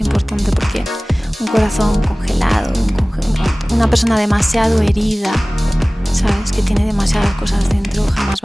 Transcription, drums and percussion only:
0.05 closed hi-hat medium
0.15 kick loud
0.15 closed hi-hat soft
0.29 finger snap medium
0.39 open hi-hat loud
0.52 kick medium
0.52 closed hi-hat medium
0.62 kick loud
0.62 clap loud
0.62 closed hi-hat medium
0.76 finger snap medium
0.86 open hi-hat loud
1.00 closed hi-hat medium
1.10 kick loud
1.10 closed hi-hat medium
1.23 open hi-hat medium
1.33 open hi-hat loud
1.47 finger snap medium
1.47 closed hi-hat medium
1.57 kick loud
1.57 clap loud
1.57 closed hi-hat medium
1.81 open hi-hat loud
1.94 closed hi-hat medium
2.04 kick loud
2.04 clap soft
2.04 closed hi-hat medium
2.28 open hi-hat loud
2.41 closed hi-hat medium
2.51 kick loud
2.51 clap loud
2.51 closed hi-hat soft
2.75 open hi-hat loud
2.89 finger snap medium
2.89 closed hi-hat medium
2.98 kick loud
2.98 closed hi-hat medium
3.22 open hi-hat loud
3.36 finger snap medium
3.36 closed hi-hat medium
3.46 kick loud
3.46 clap loud
3.46 closed hi-hat medium
3.69 open hi-hat loud
3.83 closed hi-hat medium
3.93 kick loud
3.93 closed hi-hat medium
4.07 finger snap medium
4.17 open hi-hat loud
4.30 kick medium
4.30 closed hi-hat medium
4.40 kick loud
4.40 clap loud
4.40 closed hi-hat medium
4.54 finger snap medium
4.64 open hi-hat loud
4.78 closed hi-hat medium
4.87 kick loud
4.87 closed hi-hat soft
5.01 open hi-hat medium
5.11 open hi-hat loud
5.25 finger snap medium
5.25 closed hi-hat medium
5.35 kick loud
5.35 clap loud
5.35 closed hi-hat medium
5.58 open hi-hat loud
5.72 closed hi-hat medium
5.82 kick loud
5.82 clap soft
5.82 closed hi-hat medium
6.06 open hi-hat loud
6.19 closed hi-hat medium
6.29 kick loud
6.29 clap loud
6.29 closed hi-hat medium
6.53 open hi-hat loud
6.67 finger snap medium
6.67 closed hi-hat medium
6.76 kick loud
6.76 closed hi-hat medium
6.90 open hi-hat medium
7.00 open hi-hat loud
7.14 finger snap medium
7.14 clap soft
7.14 closed hi-hat medium
7.24 kick loud
7.24 clap loud
7.24 closed hi-hat medium
7.47 open hi-hat loud
7.61 closed hi-hat medium
7.71 kick loud
7.71 closed hi-hat medium
7.85 finger snap medium
7.95 open hi-hat loud
8.08 kick medium
8.08 closed hi-hat medium
8.18 clap loud
8.18 closed hi-hat medium

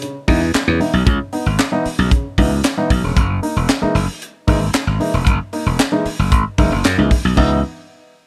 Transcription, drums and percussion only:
0.02 closed hi-hat medium
0.28 kick medium
0.28 open hi-hat medium
0.54 snare loud
0.54 clap medium
0.54 closed hi-hat medium
0.81 open hi-hat medium
1.07 kick loud
1.07 closed hi-hat medium
1.33 open hi-hat medium
1.59 snare loud
1.59 clap medium
1.59 closed hi-hat medium
1.85 open hi-hat medium
2.11 kick loud
2.11 closed hi-hat medium
2.38 kick medium
2.38 open hi-hat medium
2.64 snare loud
2.64 clap medium
2.64 closed hi-hat loud
2.90 kick loud
2.90 open hi-hat medium
3.17 kick loud
3.17 closed hi-hat medium
3.43 open hi-hat medium
3.69 snare loud
3.69 clap medium
3.69 closed hi-hat loud
3.95 open hi-hat medium
4.22 closed hi-hat medium
4.48 kick medium
4.48 open hi-hat medium
4.73 snare loud
4.73 clap loud
4.73 closed hi-hat medium
5.00 open hi-hat medium
5.27 kick loud
5.27 closed hi-hat medium
5.53 open hi-hat medium
5.79 snare loud
5.79 clap medium
5.79 closed hi-hat medium
6.06 open hi-hat medium
6.32 kick loud
6.32 closed hi-hat medium
6.58 kick medium
6.58 open hi-hat medium
6.84 snare loud
6.84 clap medium
6.84 closed hi-hat loud
7.11 kick medium
7.11 open hi-hat medium
7.37 kick medium
7.37 crash medium

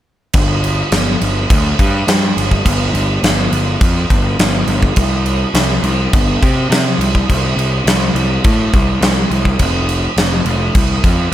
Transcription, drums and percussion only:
0.33 kick loud
0.33 crash medium
0.64 crash medium
0.92 snare loud
0.92 crash medium
1.21 crash medium
1.50 kick loud
1.50 crash medium
1.79 kick medium
1.79 crash medium
2.08 snare loud
2.08 crash medium
2.38 crash medium
2.51 kick medium
2.66 kick loud
2.66 crash medium
2.95 crash medium
3.24 snare loud
3.24 crash medium
3.53 crash medium
3.81 kick loud
3.81 crash medium
4.10 kick medium
4.10 crash medium
4.39 snare loud
4.39 crash medium
4.67 crash medium
4.83 kick medium
4.96 kick loud
4.96 crash medium
5.26 crash medium
5.55 snare loud
5.55 crash medium
5.84 crash medium
6.13 kick loud
6.13 crash medium
6.43 kick medium
6.43 crash medium
6.72 snare loud
6.72 crash medium
7.01 crash medium
7.15 kick medium
7.30 kick loud
7.30 crash medium
7.59 crash medium
7.87 snare loud
7.87 crash medium
8.16 crash medium
8.44 kick loud
8.44 crash medium
8.73 kick medium
8.73 crash medium
9.02 snare loud
9.02 crash medium
9.31 crash medium
9.45 kick medium
9.59 kick medium
9.59 crash medium
9.89 crash medium
10.17 snare loud
10.17 crash medium
10.46 crash medium
10.75 kick loud
10.75 crash medium
11.04 kick medium
11.04 crash medium

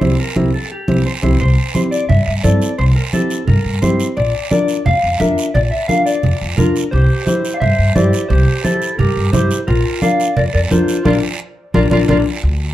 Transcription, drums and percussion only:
0.01 high conga medium
0.01 long guiro medium
0.36 high conga medium
0.36 long guiro medium
0.88 high conga medium
0.88 long guiro medium
1.23 high conga medium
1.23 long guiro loud
1.41 high conga soft
1.41 long guiro medium
1.75 high conga medium
1.75 short guiro medium
1.92 short guiro medium
2.09 high conga soft
2.09 low conga medium
2.09 long guiro medium
2.44 high conga medium
2.44 short guiro medium
2.62 short guiro medium
2.79 high conga soft
2.79 long guiro medium
3.13 high conga medium
3.13 short guiro medium
3.30 short guiro medium
3.48 high conga soft
3.48 low conga medium
3.48 long guiro medium
3.82 high conga medium
3.82 short guiro medium
4.00 short guiro medium
4.17 high conga soft
4.17 long guiro medium
4.51 high conga medium
4.51 short guiro medium
4.68 short guiro medium
4.86 high conga soft
4.86 low conga medium
4.86 long guiro medium
5.20 high conga medium
5.20 short guiro medium
5.38 short guiro medium
5.55 high conga soft
5.55 low conga medium
5.55 long guiro medium
5.89 high conga medium
5.89 short guiro medium
6.07 short guiro medium
6.23 high conga soft
6.23 low conga medium
6.23 long guiro medium
6.58 high conga medium
6.58 low conga medium
6.58 short guiro medium
6.76 short guiro medium
6.92 high conga soft
6.92 long guiro medium
7.27 high conga medium
7.27 short guiro medium
7.45 short guiro medium
7.62 high conga soft
7.62 low conga medium
7.62 long guiro medium
7.96 high conga medium
7.96 short guiro medium
8.13 short guiro medium
8.30 high conga soft
8.30 low conga medium
8.30 long guiro medium
8.65 high conga medium
8.65 short guiro medium
8.82 short guiro medium
8.99 high conga soft
8.99 low conga medium
8.99 long guiro medium
9.33 high conga medium
9.33 low conga medium
9.33 short guiro medium
9.51 short guiro medium
9.68 high conga soft
9.68 long guiro medium
10.02 high conga medium
10.02 short guiro medium
10.20 short guiro medium
10.37 high conga soft
10.37 low conga medium
10.37 long guiro medium
10.71 high conga medium
10.71 short guiro medium
10.88 short guiro medium
11.05 high conga loud
11.05 long guiro medium
11.74 high conga loud
11.74 long guiro medium
11.91 high conga medium
11.91 long guiro loud
12.09 high conga loud
12.09 long guiro medium
12.43 high conga soft

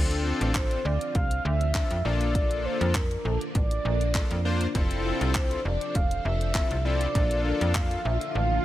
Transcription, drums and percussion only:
0.11 closed hi-hat soft
0.41 closed hi-hat medium
0.55 kick loud
0.55 clap loud
0.55 closed hi-hat medium
0.71 closed hi-hat soft
1.01 closed hi-hat medium
1.15 kick loud
1.15 closed hi-hat medium
1.31 closed hi-hat medium
1.61 closed hi-hat medium
1.75 kick loud
1.75 clap loud
1.75 closed hi-hat medium
1.91 closed hi-hat soft
2.21 closed hi-hat medium
2.35 kick loud
2.35 closed hi-hat medium
2.51 closed hi-hat soft
2.81 closed hi-hat medium
2.95 kick loud
2.95 clap loud
2.95 closed hi-hat medium
3.11 closed hi-hat soft
3.41 closed hi-hat medium
3.55 kick loud
3.55 closed hi-hat medium
3.71 closed hi-hat medium
4.01 closed hi-hat soft
4.15 kick loud
4.15 clap loud
4.15 closed hi-hat medium
4.31 closed hi-hat soft
4.61 closed hi-hat medium
4.75 kick loud
4.75 closed hi-hat medium
4.91 closed hi-hat soft
5.21 closed hi-hat medium
5.35 kick loud
5.35 clap loud
5.35 closed hi-hat medium
5.51 closed hi-hat soft
5.81 closed hi-hat medium
5.95 kick loud
5.95 closed hi-hat medium
6.11 closed hi-hat medium
6.41 closed hi-hat medium
6.55 kick loud
6.55 clap loud
6.55 closed hi-hat medium
6.71 closed hi-hat soft
7.01 closed hi-hat medium
7.15 kick loud
7.15 closed hi-hat medium
7.31 closed hi-hat soft
7.61 closed hi-hat medium
7.75 kick loud
7.75 clap loud
7.75 closed hi-hat medium
7.91 closed hi-hat soft
8.21 closed hi-hat medium

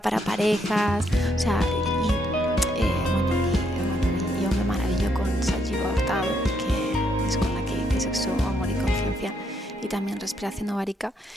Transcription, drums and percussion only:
0.16 snare medium
0.27 snare medium
0.39 snare medium
0.52 snare medium
0.64 snare medium
0.76 snare medium
0.88 mid tom medium
1.00 mid tom medium
1.12 kick medium
1.12 closed hi-hat medium
1.61 kick loud
1.61 snare loud
1.61 closed hi-hat medium
2.09 kick loud
2.09 closed hi-hat medium
2.57 kick loud
2.57 snare loud
2.57 closed hi-hat medium
2.82 kick medium
3.06 closed hi-hat medium
3.31 open hi-hat medium
3.54 kick loud
3.54 snare loud
3.54 closed hi-hat medium
3.78 open hi-hat medium
4.03 kick loud
4.03 closed hi-hat medium
4.27 open hi-hat medium
4.51 kick loud
4.51 snare loud
4.51 closed hi-hat medium
4.76 open hi-hat medium
5.00 kick loud
5.00 closed hi-hat medium
5.25 open hi-hat medium
5.48 kick loud
5.48 snare loud
5.48 closed hi-hat medium
5.73 open hi-hat medium
5.97 kick loud
5.97 closed hi-hat medium
6.22 open hi-hat medium
6.45 kick loud
6.45 snare loud
6.45 closed hi-hat medium
6.70 kick loud
6.70 open hi-hat medium
6.94 closed hi-hat medium
7.19 open hi-hat medium
7.42 kick loud
7.42 snare loud
7.42 closed hi-hat medium
7.66 open hi-hat medium
7.90 kick loud
7.90 closed hi-hat medium
8.16 open hi-hat medium
8.39 kick loud
8.39 snare loud
8.39 closed hi-hat medium
8.64 open hi-hat medium
8.88 kick medium
8.88 crash medium

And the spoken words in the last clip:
para parejas. O sea, y eh, bueno, y eh, bueno, y yo me maravillo con Sajiva Hurtado, que es con la que hice sexo, amor y conciencia, y también respiración ovárica,